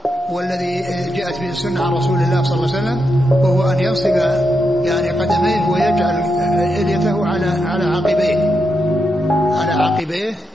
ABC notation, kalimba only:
X:1
M:4/4
L:1/8
Q:1/4=120
K:Db
V:1 name="Kalimba"
f2 z3 b2 a | z4 z d3 | e2 z3 a2 f | z8 |
e2 z3 a2 g |]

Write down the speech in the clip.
والذي جاءت به السنة عن رسول الله صلى الله عليه وسلم وهو أن ينصب يعني قدميه ويجعل إليته على على عقبيه. على عقبيه